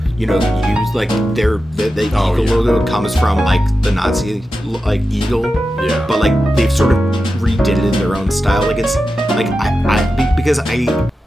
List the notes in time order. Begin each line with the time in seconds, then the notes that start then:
0.06 A#1, brush sweep, kick
0.28 F#3 A#3 C#4 D#4 E5
0.40 G#1 F#5, snare, hi-hat pedal
0.62 G#5, snare
0.74 A#1 A#5, brush sweep, kick
1.09 G#3 A#3 C#4 E4, snare, hi-hat pedal
1.43 D#2, brush sweep, kick
1.78 snare, hi-hat pedal
2.00 snare
2.12 G#1, brush sweep, kick
2.46 snare, hi-hat pedal
2.67 F#3 A#3 B3 D#4
2.80 B1, brush sweep, kick
3.04 D#5
3.15 D#2 F#5, snare, hi-hat pedal
3.36 F#3 A#3 B3 C#4 G#5
3.49 G#1 A#5, brush sweep, kick
3.83 snare, hi-hat pedal
3.94 B1
4.04 D#2 F#3 A#3 B3 D#4
4.17 B1, brush sweep, kick
4.51 A#1, snare, hi-hat pedal
4.73 snare
4.86 G#1, brush sweep, kick
5.20 snare, hi-hat pedal
5.41 A#4, muted upright bass stroke
5.54 D#2 B4, brush sweep, kick
5.78 C5
5.88 C#5, snare, hi-hat pedal
6.10 D#5, muted upright bass stroke, snare
6.22 C#2 E3 G#3 B3 D#4 E5, brush sweep, kick
6.46 D#5
6.56 C#5, snare, hi-hat pedal
6.78 F2 E3 G#3 A#3 C#4 B4, snare
6.91 F#2 A#4, brush sweep, kick
7.12 snare
7.24 snare, hi-hat pedal
7.46 kick, snare
7.58 B1 F#3 G#3 C#4 D#4, brush sweep, kick
7.92 snare, hi-hat pedal
8.14 muted upright bass stroke, snare
8.26 F#1 G#4, brush sweep, kick
8.48 B4, kick
8.60 D#5, snare, hi-hat pedal
8.82 C#5, snare
8.94 A#1 D5, brush sweep, kick
9.06 snare
9.18 D#5, snare
9.28 F#3 G#3 D4 F4 F5, snare, hi-hat pedal
9.49 G#1 G5
9.62 F1 G#5, brush sweep, kick
9.84 F#3 G#3 D4 F4 C5
9.96 F5, snare, hi-hat pedal
10.19 F#5, snare
10.31 D#2, brush sweep, kick
10.65 snare, hi-hat pedal
10.87 F#3 A#3 C#4 D#4, snare
10.99 A#1, brush sweep, kick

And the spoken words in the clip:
you know use like their the, the Oh, eagle yeah. logo comes from like the Nazi like eagle Yeah. but like they've sort of redid it in their own style like it's like I I because I